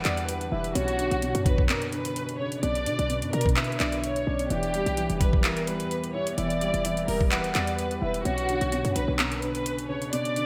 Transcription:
Already playing: ambient pad E3 D4 G4, grand piano E3 G3 E4, soft synth lead F#5
0.05 808-style bass E2, grand piano G3, violin section D5, clap, closed hi-hat
0.17 closed hi-hat
0.29 violin section B4, closed hi-hat
0.41 closed hi-hat
0.52 808-style bass E1, grand piano E4, violin section B4, soft synth lead E5
0.64 closed hi-hat
0.75 808-style bass B1, grand piano B2, ambient pad B2 C#4 B4, violin section F#4, soft synth lead C#5, closed hi-hat
0.88 closed hi-hat
0.99 grand piano D3, closed hi-hat
1.11 808-style bass B1, closed hi-hat
1.22 grand piano B2, closed hi-hat
1.35 808-style bass F#2, closed hi-hat
1.46 grand piano D3, violin section B4, kick, closed hi-hat
1.58 kick
1.69 grand piano B2, violin section A#4, clap, closed hi-hat
1.82 closed hi-hat
1.92 grand piano D3, violin section B4, closed hi-hat
2.05 closed hi-hat
2.16 closed hi-hat
2.29 closed hi-hat
2.39 grand piano C#3, violin section C#5
2.52 closed hi-hat
2.63 808-style bass B1, grand piano B2, ambient pad B3, violin section D5, soft synth lead D5, closed hi-hat
2.75 closed hi-hat
2.86 808-style bass B2, grand piano D3, closed hi-hat
2.99 808-style bass B1, closed hi-hat
3.10 grand piano B2, closed hi-hat
3.22 808-style bass F#2, closed hi-hat
3.33 808-style bass B2, grand piano D3, violin section A#4, closed hi-hat
3.41 closed hi-hat
3.46 kick, closed hi-hat
3.56 grand piano B2, violin section B4, soft synth lead E5, clap, closed hi-hat
3.64 closed hi-hat
3.72 closed hi-hat
3.80 808-style bass B1, grand piano D3, violin section D5, clap, closed hi-hat
3.92 closed hi-hat
4.04 violin section C#5, closed hi-hat
4.16 closed hi-hat
4.27 808-style bass B1, grand piano C#4, soft synth lead D5
4.39 closed hi-hat
4.50 808-style bass E1, ambient pad E3 G4, grand piano E3, violin section G4, soft synth lead D5, closed hi-hat
4.63 closed hi-hat
4.74 grand piano G3, closed hi-hat
4.86 808-style bass B1, closed hi-hat
4.97 grand piano E3, closed hi-hat
5.10 808-style bass E1, closed hi-hat
5.20 grand piano G3, violin section B4, kick, closed hi-hat
5.33 kick
5.44 grand piano E3, violin section A#4, clap, closed hi-hat
5.57 closed hi-hat
5.67 grand piano G3, violin section B4, closed hi-hat
5.80 808-style bass E2, closed hi-hat
5.91 closed hi-hat
6.04 closed hi-hat
6.14 grand piano E4, violin section C#5
6.27 closed hi-hat
6.38 808-style bass E1, grand piano E3, violin section D5, soft synth lead E5, closed hi-hat
6.50 closed hi-hat
6.61 grand piano G3, closed hi-hat
6.74 808-style bass E1, closed hi-hat
6.85 grand piano E3, closed hi-hat
6.97 closed hi-hat
7.08 808-style bass E1, grand piano G3, violin section A#4, open hi-hat
7.21 kick
7.32 grand piano E3, violin section B4, soft synth lead F#5, clap, closed hi-hat
7.44 closed hi-hat
7.55 808-style bass E2, grand piano G3, violin section D5, clap, closed hi-hat
7.67 closed hi-hat
7.79 violin section B4, closed hi-hat
7.91 closed hi-hat
8.02 808-style bass E1, grand piano E4, violin section B4, soft synth lead E5
8.14 closed hi-hat
8.25 808-style bass B1, ambient pad B2 C#4 B4, grand piano B2, violin section F#4, soft synth lead C#5, closed hi-hat
8.38 closed hi-hat
8.49 grand piano D3, closed hi-hat
8.61 808-style bass B1, closed hi-hat
8.72 grand piano B2, closed hi-hat
8.85 808-style bass F#2, closed hi-hat
8.96 808-style bass B1, grand piano D3, violin section B4, closed hi-hat
9.08 808-style bass B1
9.19 grand piano B2, violin section A#4, clap, closed hi-hat
9.32 closed hi-hat
9.42 grand piano D3, violin section B4, closed hi-hat
9.55 closed hi-hat
9.66 closed hi-hat
9.79 closed hi-hat
9.90 grand piano C#3, violin section C#5
10.02 808-style bass C#2, closed hi-hat
10.13 grand piano B2, ambient pad B3, soft synth lead D5, violin section D5, closed hi-hat
10.25 closed hi-hat
10.36 grand piano D3, closed hi-hat

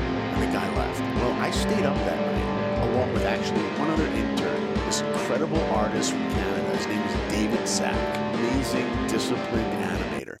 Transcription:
Already playing: overdriven electric guitar F2 C3 F3
0.17 overdriven electric guitar F2 C3 F3
0.36 overdriven electric guitar F2 C3 F3, kick, snare, crash
0.56 overdriven electric guitar F2 C3 F3
0.76 overdriven electric guitar F2 C3 F3, kick, crash
0.96 overdriven electric guitar F2 C3 F3
1.16 overdriven electric guitar F2 C3 F3, kick, snare, crash
1.36 overdriven electric guitar F2 C3 F3
1.54 overdriven electric guitar G2 D3 G3, kick, crash
1.75 overdriven electric guitar G2 D3 G3
1.94 overdriven electric guitar G2 D3 G3, kick, snare, crash
2.16 overdriven electric guitar G2 D3 G3
2.35 overdriven electric guitar G2 D3 G3, kick, snare
2.57 overdriven electric guitar G2 D3 G3
2.76 overdriven electric guitar G2 D3 G3, kick, mid tom
2.96 overdriven electric guitar G2 D3 G3, floor tom
3.16 overdriven electric guitar G2 D3 G3, kick, snare, ride
3.36 ride
3.55 overdriven electric guitar A#2 F3 A#3, snare, ride
3.76 ride
3.96 overdriven electric guitar C#3 G#3 C#4, kick, snare, ride
4.15 kick, ride
4.36 overdriven electric guitar G2 D3 G3, snare, ride
4.56 ride
4.75 overdriven electric guitar D3 A3 D4, kick, snare, ride
4.95 ride
5.15 overdriven electric guitar A#2 F3 A#3, snare, ride
5.35 overdriven electric guitar G2 D3, ride
5.55 overdriven electric guitar G2 D3 G3, kick, snare, ride
5.74 kick, ride
5.95 overdriven electric guitar F2 C3 F3, snare, ride
6.14 ride
6.34 overdriven electric guitar G2 D3 G3, kick, snare, ride
6.55 ride
6.74 overdriven electric guitar A#2 F3 A#3, snare, ride
6.95 ride
7.13 overdriven electric guitar C#3 G#3 C#4, kick, snare, ride
7.34 kick, ride
7.53 overdriven electric guitar G2 D3 G3, snare, ride
7.73 ride
7.92 overdriven electric guitar D3 A3 D4, kick, snare, ride
8.14 ride
8.33 overdriven electric guitar A#2 F3 A#3, snare, ride
8.53 overdriven electric guitar A#2 F3 A#3, kick, ride
8.73 snare, ride
8.94 overdriven electric guitar F2 C3 F3, kick, ride
9.15 snare
9.34 overdriven electric guitar C3 G3 C4, snare
9.54 overdriven electric guitar G2 D3 G3, kick, snare, crash
9.94 overdriven electric guitar A#2 F3 A#3, kick, snare, crash
10.15 muted overdriven electric guitar stroke

